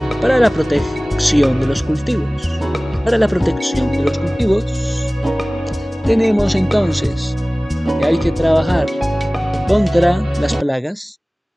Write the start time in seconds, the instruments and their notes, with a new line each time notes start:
Already playing: fretless electric bass C#2, string section C#3 E3 B3 F#4 C#5, nylon-string guitar B3 D#4 E4
0.00 nylon-string guitar F#4 G#4
0.11 fretless electric bass G#1, cross-stick, shaker
0.44 kick, shaker
0.64 shaker
0.75 nylon-string guitar B3 D#4 E4 F#4 G#4, kick, shaker
0.96 claves, shaker
1.11 fretless electric bass G#1, shaker
1.29 claves, shaker
1.43 cross-stick, shaker
1.63 shaker
1.76 fretless electric bass C#2, kick, shaker
1.95 shaker
2.10 shaker
2.43 fretless electric bass E2, shaker
2.60 nylon-string guitar B3 D#4 E4 F#4 G#4, shaker
2.75 fretless electric bass C#2, cross-stick, shaker
2.94 kick, cross-stick
3.09 shaker
3.28 shaker
3.39 fretless electric bass B1, nylon-string guitar B3 C#4 D#4 F#4 A#4, kick, shaker
3.61 claves, shaker
3.74 fretless electric bass F#1, shaker
3.94 claves, shaker
4.08 cross-stick, shaker
4.27 shaker
4.40 fretless electric bass B1, kick, shaker
4.60 shaker
4.75 shaker
5.08 shaker
5.23 nylon-string guitar B3 C#4 D#4 A#4, shaker
5.39 fretless electric bass F#1, cross-stick, shaker
5.72 kick, shaker
5.92 shaker
6.04 nylon-string guitar B3 C#4 D#4 F#4 A#4, kick, shaker
6.24 claves, shaker
6.38 fretless electric bass F#1, shaker
6.57 claves, shaker
6.71 cross-stick, shaker
6.91 shaker
7.04 fretless electric bass B1, kick, shaker
7.23 shaker
7.37 shaker
7.70 fretless electric bass D#2, shaker
7.86 nylon-string guitar B3 C#4 D#4 F#4 B4, shaker
8.03 cross-stick, shaker
8.21 fretless electric bass F#1, kick, cross-stick
8.36 fretless electric bass F#1, shaker
8.55 shaker
8.67 fretless electric bass C#2, string section C#3 E3 F#4, nylon-string guitar B3 C#4 E4 F#4 G#4, kick, shaker
8.88 closed hi-hat, claves, shaker
9.01 fretless electric bass G#1, grand piano G#5, shaker
9.21 closed hi-hat, claves, shaker
9.34 grand piano F#5, cross-stick, shaker
9.54 closed hi-hat, high bongo, shaker
9.67 fretless electric bass C#2, grand piano E5, kick, shaker
9.86 closed hi-hat, shaker
10.01 grand piano C#5, shaker
10.34 shaker
10.50 nylon-string guitar B3 D#4 E4 G#4, closed hi-hat, shaker